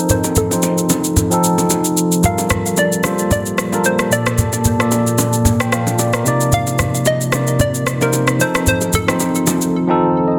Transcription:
Already playing: tine electric piano F3 C4 D#4 A4, ambient pad F3 C4 D#4 A4
0.09 synth pluck C5, low conga, shaker
0.24 high bongo, shaker
0.36 synth pluck A4, low conga, shaker
0.50 tine electric piano F3 C4 D#4 C5, low bongo, shaker
0.63 high bongo, shaker
0.78 shaker
0.90 low bongo, shaker
1.04 shaker
1.16 low bongo, low conga, shaker
1.30 tine electric piano F3 C4 D#4 A4, shaker
1.44 shaker
1.58 low bongo, shaker
1.70 high bongo, shaker
1.85 shaker
1.97 shaker
2.12 shaker
2.22 tine electric piano G3 F4 A4 A#4, ambient pad A#3 G4 A5, synth pluck F5, low conga, shaker
2.38 high bongo, shaker
2.50 cross-stick, low conga, shaker
2.66 shaker
2.77 synth pluck D5, high bongo, shaker
2.92 shaker
3.03 tine electric piano G3 F4 A4 C5, cross-stick, high bongo, low bongo, shaker
3.19 shaker
3.31 synth pluck D5, low bongo, low conga, shaker
3.46 shaker
3.58 cross-stick, shaker
3.71 tine electric piano G3 F4 A4 A#4, low bongo, shaker
3.85 synth pluck C5, high bongo, shaker
3.99 cross-stick, shaker
4.10 tine electric piano A#2 A#3 A4 D5, ambient pad F3 F4, synth pluck D5, shaker
4.26 cross-stick, shaker
4.38 low conga, shaker
4.53 high bongo, shaker
4.65 low conga, shaker
4.78 tine electric piano A#2 A#3 A4 D5, cross-stick, shaker
4.91 high bongo, shaker
5.07 shaker
5.18 high bongo, low bongo, shaker
5.33 shaker
5.45 low bongo, low conga, shaker
5.60 tine electric piano G5, cross-stick, shaker
5.72 tine electric piano F5, cross-stick, shaker
5.87 low bongo, shaker
5.99 tine electric piano D5, high bongo, shaker
6.13 tine electric piano A#4, cross-stick, shaker
6.24 tine electric piano C3 A#3 D#4 D5, ambient pad C4 D#4 A#4, shaker
6.41 shaker
6.52 synth pluck F5, low conga, shaker
6.67 high bongo, shaker
6.79 cross-stick, low conga, shaker
6.95 shaker
7.06 synth pluck D#5, high bongo, shaker
7.21 shaker
7.31 tine electric piano C3 A#3 D#4 D5, cross-stick, high bongo, low bongo, shaker
7.47 shaker
7.59 synth pluck D5, low bongo, low conga, shaker
7.75 shaker
7.87 cross-stick, shaker
8.00 tine electric piano C3 A#3 D#4 C5, synth pluck A#4, low bongo, shaker
8.13 high bongo, shaker
8.28 cross-stick, shaker
8.39 ambient pad D#3 F4 A4, tine electric piano F3 C4 D#4 A4, synth pluck C5, shaker
8.55 cross-stick, shaker
8.67 synth pluck C5, low conga, shaker
8.81 high bongo, shaker
8.93 synth pluck A4, low conga, shaker
9.07 tine electric piano F3 C4 D#4 C5, cross-stick, low bongo, shaker
9.20 high bongo, shaker
9.35 shaker
9.47 high bongo, low bongo, shaker
9.61 shaker
9.87 tine electric piano F3 C4 D#4 A4
10.28 tine electric piano D#5

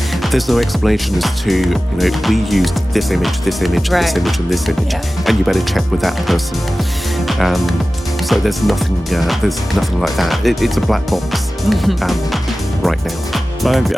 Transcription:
Already playing: analog synth pad D3 C4 F4, string section A4 D5
0.00 analog synth bass D2
0.12 acid bass F3, finger snap, snare
0.24 kick, snare, clap, closed hi-hat
0.49 analog synth bass A1, acid bass D2, closed hi-hat, open hi-hat
0.63 acid bass G2, finger snap
0.74 analog synth pad C3 A#3 D#4, string section C4, kick, closed hi-hat
0.88 acid bass C2, closed hi-hat
0.94 string section G4
0.99 acid bass C2, analog synth bass C2, closed hi-hat, open hi-hat
1.13 acid bass D#3, snare
1.25 kick, snare, clap, closed hi-hat
1.50 acid bass C2, analog synth bass C2, closed hi-hat, open hi-hat
1.64 analog synth bass C2, acid bass F2, finger snap
1.75 kick, closed hi-hat
1.89 acid bass C2
2.00 acid bass C2, analog synth bass C2, closed hi-hat, open hi-hat
2.14 acid bass D#3, finger snap, snare, clap
2.25 kick, snare, clap, closed hi-hat
2.40 closed hi-hat
2.51 analog synth bass G1, acid bass C2, closed hi-hat, open hi-hat
2.64 acid bass F2, finger snap, closed hi-hat
2.75 kick, closed hi-hat
2.90 acid bass C2, closed hi-hat
3.01 acid bass C2, analog synth bass C2, closed hi-hat, open hi-hat
3.15 acid bass D#3
3.26 kick, snare, clap, closed hi-hat
3.40 snare
3.51 acid bass C2, analog synth bass C2, closed hi-hat, open hi-hat
3.65 analog synth bass C2, acid bass F2, finger snap
3.77 kick, closed hi-hat
3.90 acid bass C2, open hi-hat
4.02 acid bass C2, analog synth bass C2, snare, closed hi-hat, open hi-hat
4.16 acid bass G2, finger snap, snare
4.27 acid bass D#2, kick, snare, clap, closed hi-hat
4.52 analog synth bass C2, acid bass D#2, closed hi-hat, open hi-hat
4.66 acid bass A#2, finger snap
4.78 analog synth pad D3 C4 F4, kick, closed hi-hat
4.91 acid bass D2, closed hi-hat
5.03 acid bass D2, analog synth bass D2, closed hi-hat, open hi-hat
5.16 acid bass F3, snare
5.28 string section A4, kick, snare, clap, closed hi-hat
5.53 analog synth bass D2, acid bass A2, closed hi-hat, open hi-hat
5.67 analog synth bass D2, acid bass G2, finger snap
5.78 kick, closed hi-hat
5.92 acid bass D2
6.04 acid bass D2, analog synth bass D2, closed hi-hat, open hi-hat
6.17 acid bass F3, finger snap, snare, clap
6.29 kick, snare, clap, closed hi-hat
6.44 closed hi-hat
6.54 analog synth bass A1, acid bass A2, closed hi-hat, open hi-hat
6.68 acid bass G2, finger snap, closed hi-hat
6.79 kick, closed hi-hat
6.93 acid bass D2, closed hi-hat
7.04 acid bass D2, analog synth bass D2, closed hi-hat, open hi-hat
7.18 acid bass F3
7.29 kick, snare, clap, closed hi-hat
7.43 snare
7.55 analog synth bass D2, acid bass A2, closed hi-hat, open hi-hat
7.69 analog synth bass D2, acid bass G2, finger snap
7.80 kick, closed hi-hat
7.94 acid bass D2, open hi-hat
8.05 acid bass D2, analog synth bass D2, snare, closed hi-hat, open hi-hat
8.18 acid bass F3, finger snap, snare
8.31 kick, snare, clap, closed hi-hat
8.56 analog synth bass A1, acid bass A2, closed hi-hat, open hi-hat
8.70 acid bass G2, finger snap
8.81 analog synth pad C3 A#3 D#4, string section C4, kick, closed hi-hat
8.95 acid bass C2, closed hi-hat
9.06 acid bass C2, analog synth bass C2, closed hi-hat, open hi-hat
9.20 acid bass D#3, snare
9.31 kick, snare, clap, closed hi-hat
9.45 string section G4
9.57 analog synth bass C2, acid bass G2, snare, closed hi-hat, open hi-hat
9.70 analog synth bass C2, acid bass F2, finger snap, snare, closed hi-hat
9.82 kick, snare, closed hi-hat
9.96 acid bass C2
10.07 acid bass C2, analog synth bass C2, snare, closed hi-hat, open hi-hat
10.21 acid bass D#3, finger snap, snare, clap, closed hi-hat
10.32 kick, snare, clap, closed hi-hat
10.45 closed hi-hat
10.57 analog synth bass G1, acid bass G2, closed hi-hat, open hi-hat
10.71 acid bass F2, finger snap, closed hi-hat
10.83 kick, closed hi-hat
10.96 acid bass C2, closed hi-hat
11.08 acid bass C2, analog synth bass C2, kick, closed hi-hat, open hi-hat
11.22 acid bass D#3
11.33 kick, snare, clap, closed hi-hat
11.47 snare
11.58 analog synth bass C2, acid bass G2, closed hi-hat, open hi-hat
11.72 analog synth bass C2, acid bass F2, finger snap
11.84 kick, closed hi-hat
11.97 acid bass C2, open hi-hat
12.08 analog synth bass A#1, acid bass C2, snare, closed hi-hat, open hi-hat
12.22 acid bass D#3, snare
12.34 kick, snare, clap, closed hi-hat, mid tom
12.41 snare, closed hi-hat
12.48 snare, closed hi-hat
12.53 snare, closed hi-hat
12.59 analog synth bass C2, acid bass G2, closed hi-hat, open hi-hat
12.73 acid bass F2, mid tom
12.84 analog synth pad D3 C4 F4, kick, closed hi-hat, shaker
12.94 string section A4
12.98 acid bass D2, closed hi-hat, shaker
13.09 acid bass D2, analog synth bass D2, closed hi-hat, open hi-hat, shaker
13.23 acid bass C2, snare, shaker
13.34 kick, snare, clap, closed hi-hat, shaker
13.60 analog synth bass D2, acid bass A2, closed hi-hat, open hi-hat, shaker
13.74 analog synth bass D2, acid bass G2, finger snap, shaker
13.85 kick, closed hi-hat, shaker

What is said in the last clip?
There's no explanation as to, you know, we used this image, this image, Right. this image, and this image, Yeah. and you better check with that person. Um, so there's nothing, uh, there's nothing like that. It, it's a black box Mm-hmm. um, right now. But I, th-